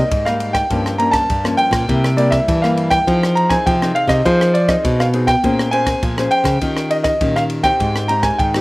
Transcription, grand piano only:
0, 0, Header, 1, 2, 480
1, 0, Start_track
1, 0, Key_signature, -3, "minor"
1, 0, Tempo, 591133
1, 573, Time_signature, 4, 2, 24, 8
1, 6988, End_track
2, 0, Start_track
2, 0, Title_t, "Grand piano"
2, 0, Program_c, 0, 0
2, 0, Note_on_c, 0, 75, 83
2, 206, Note_on_c, 0, 77, 81
2, 212, Note_off_c, 0, 75, 0
2, 432, Note_on_c, 0, 79, 92
2, 457, Note_off_c, 0, 77, 0
2, 777, Note_off_c, 0, 79, 0
2, 799, Note_on_c, 0, 82, 98
2, 905, Note_on_c, 0, 81, 95
2, 918, Note_off_c, 0, 82, 0
2, 1253, Note_off_c, 0, 81, 0
2, 1278, Note_on_c, 0, 79, 108
2, 1734, Note_off_c, 0, 79, 0
2, 1762, Note_on_c, 0, 74, 92
2, 1872, Note_on_c, 0, 76, 82
2, 1892, Note_off_c, 0, 74, 0
2, 2106, Note_off_c, 0, 76, 0
2, 2127, Note_on_c, 0, 77, 78
2, 2354, Note_off_c, 0, 77, 0
2, 2358, Note_on_c, 0, 79, 112
2, 2701, Note_off_c, 0, 79, 0
2, 2724, Note_on_c, 0, 82, 98
2, 2838, Note_on_c, 0, 80, 85
2, 2853, Note_off_c, 0, 82, 0
2, 2957, Note_off_c, 0, 80, 0
2, 2973, Note_on_c, 0, 79, 94
2, 3208, Note_on_c, 0, 77, 96
2, 3221, Note_off_c, 0, 79, 0
2, 3318, Note_on_c, 0, 75, 89
2, 3335, Note_off_c, 0, 77, 0
2, 3437, Note_off_c, 0, 75, 0
2, 3455, Note_on_c, 0, 72, 86
2, 3678, Note_off_c, 0, 72, 0
2, 3686, Note_on_c, 0, 74, 92
2, 3803, Note_on_c, 0, 75, 78
2, 3814, Note_off_c, 0, 74, 0
2, 4056, Note_off_c, 0, 75, 0
2, 4058, Note_on_c, 0, 77, 76
2, 4112, Note_off_c, 0, 77, 0
2, 4280, Note_on_c, 0, 79, 101
2, 4639, Note_on_c, 0, 80, 101
2, 4658, Note_off_c, 0, 79, 0
2, 5094, Note_off_c, 0, 80, 0
2, 5122, Note_on_c, 0, 79, 109
2, 5576, Note_off_c, 0, 79, 0
2, 5607, Note_on_c, 0, 75, 87
2, 5647, Note_off_c, 0, 75, 0
2, 5713, Note_on_c, 0, 75, 78
2, 5946, Note_off_c, 0, 75, 0
2, 5975, Note_on_c, 0, 77, 83
2, 6029, Note_off_c, 0, 77, 0
2, 6199, Note_on_c, 0, 79, 108
2, 6563, Note_on_c, 0, 82, 97
2, 6577, Note_off_c, 0, 79, 0
2, 6680, Note_on_c, 0, 80, 84
2, 6692, Note_off_c, 0, 82, 0
2, 6808, Note_on_c, 0, 79, 81
2, 6810, Note_off_c, 0, 80, 0
2, 6988, Note_off_c, 0, 79, 0
2, 6988, End_track
0, 0, End_of_file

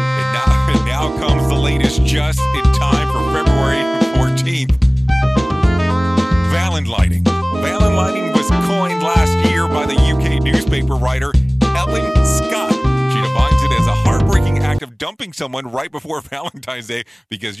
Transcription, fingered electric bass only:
0, 0, Header, 1, 3, 480
1, 0, Start_track
1, 0, Tempo, 542986
1, 1139, Time_signature, 4, 2, 24, 8
1, 13070, End_track
2, 0, Start_track
2, 0, Title_t, "Fingered electric bass"
2, 0, Program_c, 0, 33
2, 0, Note_on_c, 0, 48, 81
2, 327, Note_off_c, 0, 48, 0
2, 418, Note_on_c, 0, 36, 78
2, 934, Note_off_c, 0, 36, 0
2, 1133, Note_on_c, 0, 36, 109
2, 1652, Note_off_c, 0, 36, 0
2, 1749, Note_on_c, 0, 36, 85
2, 2251, Note_off_c, 0, 36, 0
2, 2340, Note_on_c, 0, 36, 77
2, 2951, Note_off_c, 0, 36, 0
2, 3061, Note_on_c, 0, 36, 92
2, 3264, Note_off_c, 0, 36, 0
2, 3670, Note_on_c, 0, 48, 82
2, 4171, Note_off_c, 0, 48, 0
2, 4263, Note_on_c, 0, 36, 88
2, 4777, Note_off_c, 0, 36, 0
2, 4981, Note_on_c, 0, 41, 97
2, 5496, Note_off_c, 0, 41, 0
2, 5578, Note_on_c, 0, 41, 78
2, 6084, Note_off_c, 0, 41, 0
2, 6171, Note_on_c, 0, 41, 73
2, 6785, Note_off_c, 0, 41, 0
2, 6895, Note_on_c, 0, 41, 100
2, 7100, Note_off_c, 0, 41, 0
2, 7509, Note_on_c, 0, 53, 81
2, 8011, Note_off_c, 0, 53, 0
2, 8099, Note_on_c, 0, 41, 89
2, 8615, Note_off_c, 0, 41, 0
2, 8824, Note_on_c, 0, 36, 105
2, 9338, Note_off_c, 0, 36, 0
2, 9431, Note_on_c, 0, 36, 79
2, 9932, Note_off_c, 0, 36, 0
2, 10024, Note_on_c, 0, 36, 84
2, 10634, Note_off_c, 0, 36, 0
2, 10747, Note_on_c, 0, 36, 89
2, 10948, Note_off_c, 0, 36, 0
2, 11353, Note_on_c, 0, 48, 82
2, 11854, Note_off_c, 0, 48, 0
2, 11944, Note_on_c, 0, 36, 81
2, 12147, Note_off_c, 0, 36, 0
2, 12185, Note_on_c, 0, 33, 81
2, 12399, Note_off_c, 0, 33, 0
2, 12421, Note_on_c, 0, 31, 81
2, 12637, Note_off_c, 0, 31, 0
2, 12662, Note_on_c, 0, 31, 107
2, 13070, Note_off_c, 0, 31, 0
2, 13070, End_track
3, 0, Start_track
3, 0, Title_t, "Muted fingered electric bass strokes"
3, 1032, Note_on_c, 9, 29, 36
3, 1121, Note_off_c, 9, 29, 0
3, 4866, Note_on_c, 9, 29, 37
3, 4954, Note_off_c, 9, 29, 0
3, 8712, Note_on_c, 9, 29, 40
3, 8800, Note_off_c, 9, 29, 0
3, 13070, End_track
0, 0, End_of_file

